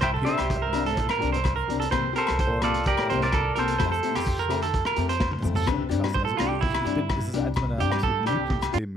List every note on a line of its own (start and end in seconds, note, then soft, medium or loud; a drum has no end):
0.01 0.21 C2 medium
0.01 0.13 C5 medium
0.01 0.10 E5 medium
0.01 0.09 G5 medium
0.01 kick medium
0.01 cross-stick medium
0.01 closed hi-hat soft
0.01 low agogo medium
0.14 0.37 A4 medium
0.24 0.41 C4 soft
0.24 0.40 D4 medium
0.24 0.40 G4 medium
0.24 1.64 C5 medium
0.24 1.63 E5 medium
0.24 closed hi-hat medium
0.38 1.05 C2 medium
0.38 0.61 G4 medium
0.38 cross-stick medium
0.38 closed hi-hat soft
0.38 low agogo medium
0.50 kick medium
0.50 closed hi-hat soft
0.62 0.85 A#4 medium
0.73 0.89 C4 soft
0.73 0.88 D4 soft
0.73 0.88 G4 medium
0.73 closed hi-hat medium
0.73 low agogo medium
0.86 1.08 A4 medium
0.86 closed hi-hat soft
0.97 kick medium
0.97 closed hi-hat soft
1.09 1.32 A#4 medium
1.09 cross-stick medium
1.09 low agogo medium
1.20 1.60 C2 medium
1.20 1.36 C4 soft
1.20 1.35 D4 soft
1.20 1.35 G4 medium
1.20 closed hi-hat soft
1.33 1.55 C5 medium
1.33 closed hi-hat soft
1.44 kick medium
1.44 cross-stick medium
1.44 closed hi-hat soft
1.44 low agogo medium
1.56 1.79 A#4 medium
1.68 1.88 C2 medium
1.68 1.83 C4 soft
1.68 1.83 D4 soft
1.68 1.82 G4 soft
1.68 closed hi-hat soft
1.80 1.91 A4 medium
1.80 closed hi-hat medium
1.91 2.11 C2 medium
1.91 2.06 E3 medium
1.91 2.06 A#3 medium
1.91 2.06 C4 medium
1.91 2.06 G4 medium
1.91 2.14 C5 medium
1.91 kick medium
1.91 cross-stick medium
1.91 closed hi-hat soft
1.91 low agogo medium
2.13 2.29 C4 soft
2.13 2.28 G4 medium
2.13 2.38 A#4 medium
2.13 closed hi-hat soft
2.18 2.61 A4 medium
2.18 2.64 C5 medium
2.27 2.94 C2 medium
2.27 cross-stick medium
2.27 closed hi-hat soft
2.27 low agogo medium
2.39 2.62 C5 medium
2.39 kick medium
2.39 closed hi-hat soft
2.62 2.77 A#3 soft
2.62 2.77 C4 soft
2.62 2.85 F4 medium
2.62 2.77 G4 soft
2.62 2.87 A4 medium
2.62 2.85 D5 medium
2.62 cross-stick medium
2.62 closed hi-hat soft
2.62 low agogo medium
2.74 closed hi-hat soft
2.86 3.20 G4 medium
2.86 3.21 A#4 medium
2.86 3.09 D5 medium
2.86 kick medium
2.86 closed hi-hat soft
2.97 cross-stick medium
2.97 low agogo medium
3.10 3.48 C2 loud
3.10 3.25 A#3 soft
3.10 3.25 C4 soft
3.10 3.24 G4 medium
3.10 3.32 C5 medium
3.10 closed hi-hat soft
3.22 3.55 A#4 medium
3.22 3.59 D5 medium
3.22 closed hi-hat soft
3.32 3.55 A4 medium
3.32 kick medium
3.32 cross-stick medium
3.32 closed hi-hat soft
3.32 low agogo medium
3.56 3.76 C2 medium
3.56 3.72 A#3 soft
3.56 3.71 C4 soft
3.56 3.71 G4 soft
3.56 5.18 A4 medium
3.56 3.78 A#4 medium
3.56 5.19 C5 medium
3.56 closed hi-hat soft
3.68 closed hi-hat medium
3.79 3.99 F2 medium
3.79 3.94 F3 medium
3.79 3.94 A3 medium
3.79 3.94 C4 medium
3.79 3.94 G4 medium
3.79 3.91 C5 medium
3.79 kick medium
3.79 cross-stick medium
3.79 closed hi-hat soft
3.79 low agogo medium
3.92 4.14 A4 medium
4.03 4.19 A3 soft
4.03 4.18 C4 soft
4.03 4.18 G4 medium
4.03 closed hi-hat soft
4.16 4.81 F2 medium
4.16 4.38 G4 medium
4.16 cross-stick medium
4.16 closed hi-hat soft
4.16 low agogo medium
4.26 kick medium
4.26 closed hi-hat soft
4.39 4.62 A#4 medium
4.49 4.65 A3 soft
4.49 4.64 G4 medium
4.49 closed hi-hat soft
4.49 low agogo medium
4.62 4.85 A4 medium
4.62 closed hi-hat soft
4.74 kick medium
4.74 closed hi-hat soft
4.85 5.09 A#4 medium
4.85 cross-stick medium
4.85 low agogo medium
4.96 5.35 F2 medium
4.96 5.12 A3 soft
4.96 5.12 C4 medium
4.96 5.11 G4 medium
4.96 closed hi-hat soft
5.09 5.32 C5 medium
5.09 closed hi-hat soft
5.20 kick medium
5.20 snare soft
5.20 low agogo medium
5.31 muted clean electric guitar stroke medium
5.31 high tom soft
5.42 5.64 F2 medium
5.42 5.59 A3 soft
5.42 5.58 C4 soft
5.42 mid tom medium
5.55 5.67 A4 medium
5.55 floor tom medium
5.65 5.92 C2 medium
5.65 5.81 E3 medium
5.65 5.82 C4 medium
5.65 5.82 D4 medium
5.65 5.82 G4 medium
5.65 kick medium
5.65 cross-stick medium
5.65 low agogo medium
5.89 6.29 G2 medium
5.89 6.06 C4 medium
5.89 6.05 D4 medium
5.89 6.05 G4 medium
5.89 closed hi-hat medium
6.04 cross-stick medium
6.04 low agogo medium
6.14 6.24 C5 medium
6.14 kick medium
6.25 6.37 A4 medium
6.37 6.76 C2 medium
6.37 6.54 C4 soft
6.37 6.54 D4 soft
6.37 6.49 F4 medium
6.37 6.53 G4 soft
6.37 cross-stick medium
6.37 closed hi-hat soft
6.37 low agogo medium
6.49 6.61 G4 loud
6.61 7.28 E4 medium
6.61 kick medium
6.74 cross-stick medium
6.74 low agogo medium
6.84 7.23 G2 medium
6.84 7.01 C4 soft
6.84 7.00 D4 soft
6.84 7.00 G4 soft
6.84 closed hi-hat soft
7.09 kick medium
7.09 cross-stick medium
7.09 low agogo medium
7.34 7.52 C2 loud
7.34 7.48 C4 soft
7.34 7.48 D4 soft
7.34 7.48 G4 medium
7.34 closed hi-hat soft
7.56 7.82 C2 medium
7.56 kick medium
7.56 cross-stick medium
7.56 low agogo medium
7.78 8.18 G2 medium
7.78 7.95 C4 soft
7.78 7.94 D4 medium
7.78 7.93 G4 medium
7.78 8.03 G4 medium
7.78 closed hi-hat soft
7.92 cross-stick medium
7.92 low agogo medium
8.03 8.26 A4 loud
8.03 kick medium
8.26 8.65 C2 medium
8.26 8.42 C4 soft
8.26 8.41 D4 soft
8.26 8.41 G4 medium
8.26 8.71 G4 medium
8.26 closed hi-hat soft
8.26 low agogo medium
8.50 kick medium
8.62 cross-stick medium
8.62 low agogo medium
8.73 8.79 G2 medium
8.73 8.79 C4 soft
8.73 8.79 D4 soft
8.73 8.79 F4 loud
8.73 8.79 G4 medium
8.73 closed hi-hat soft